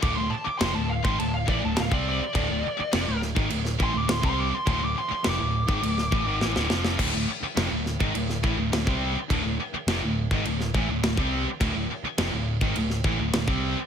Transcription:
<<
  \new Staff \with { instrumentName = "Lead electric guitar" } { \time 4/4 \key c \lydian \tempo 4 = 104 d'''16 c'''16 a''16 d'''16 c'''16 a''16 f''16 c'''16 a''16 f''16 d''16 a''16 f''16 d''16 d''8~ | d''4. r4 c'''16 d'''16 c'''16 c'''16 d'''16 c'''16 | c'''16 d'''16 c'''8 d'''2. | r1 |
r1 | r1 | }
  \new Staff \with { instrumentName = "Distorted electric guitar" } { \clef bass \time 4/4 \key c \lydian <d, a,>16 <d, a,>16 r8 <f, c>16 <d, a,>8 <gis, ees>16 <d, a,>8 <a, e>16 <d, a,>16 <d, a,>16 <c g c'>8 r16 | <d, a,>16 <d, a,>16 r8 <f, c>16 <d, a,>8 <gis, ees>16 <d, a,>8 <a, e>16 <d, a,>16 <d, a,>16 <c g c'>8 r16 | <d, a,>16 <d, a,>16 r8 <f, c>16 <d, a,>8 <gis, ees>16 <d, a,>8 <a, e>16 <gis, ees>16 <a, e>16 <d, a,>16 <f, c f>8 | <d, a,>16 <d, a,>16 r8 <f, c>16 <d, a,>8 <gis, ees>16 <d, a,>8 <a, e>16 <d, a,>16 <d, a,>16 <c g c'>8 r16 |
<d, a,>16 <d, a,>16 r8 <f, c>16 <d, a,>8 <gis, ees>16 <d, a,>8 <a, e>16 <d, a,>16 <d, a,>16 <c g c'>8 r16 | <d, a,>16 <d, a,>16 r8 <f, c>16 <d, a,>8 <gis, ees>16 <d, a,>8 <a, e>16 <d, a,>16 <d, a,>16 <c g c'>8 r16 | }
  \new Staff \with { instrumentName = "Distorted electric guitar" } { \clef bass \time 4/4 \key c \lydian <d, a,>16 <d, a,>16 r8 <f, c>16 <d, a,>8 <gis, ees>16 <d, a,>8 <a, e>16 <d, a,>16 <d, a,>16 <c g c'>8 r16 | <d, a,>16 <d, a,>16 r8 <f, c>16 <d, a,>8 <gis, ees>16 <d, a,>8 <a, e>16 <d, a,>16 <d, a,>16 <c g c'>8 r16 | <d, a,>16 <d, a,>16 r8 <f, c>16 <d, a,>8 <gis, ees>16 <d, a,>8 <a, e>16 <gis, ees>16 <a, e>16 <d, a,>16 <f, c f>8 | <d, a,>16 <d, a,>16 r8 <f, c>16 <d, a,>8 <gis, ees>16 <d, a,>8 <a, e>16 <d, a,>16 <d, a,>16 <c g c'>8 r16 |
<d, a,>16 <d, a,>16 r8 <f, c>16 <d, a,>8 <gis, ees>16 <d, a,>8 <a, e>16 <d, a,>16 <d, a,>16 <c g c'>8 r16 | <d, a,>16 <d, a,>16 r8 <f, c>16 <d, a,>8 <gis, ees>16 <d, a,>8 <a, e>16 <d, a,>16 <d, a,>16 <c g c'>8 r16 | }
  \new Staff \with { instrumentName = "Distorted electric guitar" } { \clef bass \time 4/4 \key c \lydian <d, a,>16 <d, a,>16 r8 <f, c>16 <d, a,>8 <gis, ees>16 <d, a,>8 <a, e>16 <d, a,>16 <d, a,>16 <c g c'>8 r16 | <d, a,>16 <d, a,>16 r8 <f, c>16 <d, a,>8 <gis, ees>16 <d, a,>8 <a, e>16 <d, a,>16 <d, a,>16 <c g c'>8 r16 | <d, a,>16 <d, a,>16 r8 <f, c>16 <d, a,>8 <gis, ees>16 <d, a,>8 <a, e>16 <gis, ees>16 <a, e>16 <d, a,>16 <f, c f>8 | <d, a,>16 <d, a,>16 r8 <f, c>16 <d, a,>8 <gis, ees>16 <d, a,>8 <a, e>16 <d, a,>16 <d, a,>16 <c g c'>8 r16 |
<d, a,>16 <d, a,>16 r8 <f, c>16 <d, a,>8 <gis, ees>16 <d, a,>8 <a, e>16 <d, a,>16 <d, a,>16 <c g c'>8 r16 | <d, a,>16 <d, a,>16 r8 <f, c>16 <d, a,>8 <gis, ees>16 <d, a,>8 <a, e>16 <d, a,>16 <d, a,>16 <c g c'>8 r16 | }
  \new Staff \with { instrumentName = "Picked electric bass" } { \clef bass \time 4/4 \key c \lydian d,,16 d,,16 r8 f,,16 d,,8 gis,,16 d,,8 a,,16 d,,16 d,,16 c,8 r16 | d,,16 d,,16 r8 f,,16 d,,8 gis,,16 d,,8 a,,16 d,,16 d,,16 c,8 r16 | d,,16 d,,16 r8 f,,16 d,,8 gis,,16 d,,8 a,,16 gis,,16 a,,16 d,,16 f,,8 | d,,16 d,,16 r8 f,,16 d,,8 gis,,16 d,,8 a,,16 d,,16 d,,16 c,8 r16 |
d,,16 d,,16 r8 f,,16 d,,8 gis,,16 d,,8 a,,16 d,,16 d,,16 c,8 r16 | d,,16 d,,16 r8 f,,16 d,,8 gis,,16 d,,8 a,,16 d,,16 d,,16 c,8 r16 | }
  \new DrumStaff \with { instrumentName = "Drums" } \drummode { \time 4/4 <cymc bd>4 <cymc sn>8. bd16 cymc8 bd8 <cymc sn>16 bd8. | <cymc bd>4 <cymc sn>8 sn16 bd16 cymc16 sn16 bd8 <cymc sn>16 bd8. | <cymc bd>4 <cymc sn>8. bd16 cymc16 sn16 bd8 sn16 sn16 sn16 sn16 | <cymc bd>4 <cymc sn>8 sn16 bd16 cymc16 sn16 bd8 <cymc sn>16 bd8. |
<cymc bd>4 <cymc sn>8. bd16 cymc16 sn16 bd8 <cymc sn>16 bd8. | <cymc bd>4 <cymc sn>8. bd16 cymc16 sn16 bd8 <cymc sn>16 bd8. | }
>>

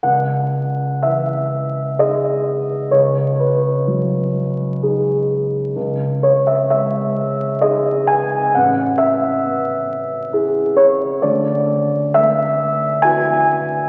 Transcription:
\new Staff \with { instrumentName = "Grand piano" } { \time 3/4 \key gis \minor \tempo 4 = 64 << { fis''4 e''4 dis''4 | cis''8 b'2 r8 | r8 cis''16 e''16 e''4 dis''8 gis''8 | fis''8 e''2 cis''8 |
d''4 e''4 gis''4 | } \\ { cis,4 e4 <dis' gis'>4 | cis,4 fis4 <dis' gis'>4 | cis,4 gis4 <dis' gis'>4 | a,,4 b4 <e' gis'>4 |
d,4 a4 <e' fis'>4 | } >> }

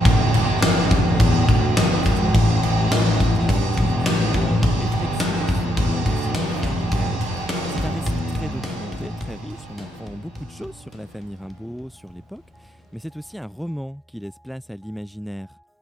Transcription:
<<
  \new Staff \with { instrumentName = "Fingered electric bass" } { \clef bass \time 4/4 \key a \mixolydian \tempo 4 = 105 g,,8 g,,8 g,,8 g,,8 e,8 d,8 g,,8 aes,,8 | a,,8 a,,8 a,,8 a,,8 g,8 e,,8 a,,8 a,,8 | g,,8 g,,8 g,,8 g,,8 e,8 d,8 g,,8 g,,8 | fis,,8 fis,,8 fis,,8 fis,,8 e,8 cis,8 fis,,8 a,,8 |
g,,8 g,,8 g,,8 g,,8 e,8 d,8 g,,8 g,,8 | a,,8 a,,8 a,,8 a,,8 g,8 e,,8 a,,8 a,,8 | }
  \new DrumStaff \with { instrumentName = "Drums" } \drummode { \time 4/4 <cymc bd>8 cymc8 <cymc sn>8 <cymc bd>8 <cymc bd>8 <cymc bd>8 <cymc sn>8 <cymc bd>8 | <cymc bd>8 cymc8 <cymc sn>8 <cymc bd>8 <cymc bd>8 <cymc bd>8 <cymc sn>8 <cymc bd>8 | <cymc bd>8 cymc8 <cymc sn>8 <cymc bd>8 <cymc bd>8 <cymc bd>8 <cymc sn>8 <cymc bd>8 | <cymc bd>8 cymc8 <cymc sn>8 <cymc bd>8 <cymc bd>8 <cymc bd>8 <cymc sn>8 <cymc bd>8 |
<cymc bd>8 cymc8 <cymc sn>8 <cymc bd>8 <cymc bd>8 <cymc bd>8 <cymc sn>8 <cymc bd>8 | bd8 bd8 bd8 bd8 bd16 sn16 bd16 sn16 bd16 sn16 bd16 sn16 | }
>>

